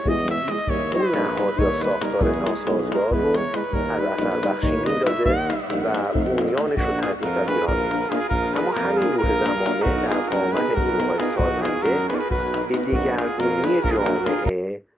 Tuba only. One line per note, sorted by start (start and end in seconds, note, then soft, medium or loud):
0.06 0.40 E2 loud
0.68 0.93 D#2 medium
1.13 1.38 A#1 medium
1.58 1.92 D#2 medium
2.21 2.46 E2 loud
2.66 2.91 B1 medium
3.12 3.46 E2 medium
3.73 3.98 D#2 medium
4.18 4.43 A#1 medium
4.63 4.97 D#2 medium
5.25 5.50 D#2 medium
5.70 5.95 A#1 medium
6.14 6.49 F2 medium
6.77 7.02 A#1 medium
7.23 7.48 F2 medium
7.69 8.03 A#1 medium
8.31 8.56 A#1 medium
8.77 9.02 F2 medium
9.23 9.57 A#1 medium
9.85 10.10 B1 medium
10.30 10.55 F#2 medium
10.76 11.11 B1 medium
11.39 11.64 B1 medium
11.84 12.09 F#2 medium
12.30 12.64 B1 medium
12.92 13.17 A#1 medium
13.38 13.63 F2 medium
13.83 14.17 A#1 medium
14.45 14.49 A#1 medium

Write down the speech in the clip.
ستیزی اون نهاد یا ساختار ناسازگار رو از اثر بخشی میندازه و بنیانش رو تضعیف و ویران می‌کنه. اما همین روح زمانه در قامت نیروهای سازنده به دگرگونی جامعه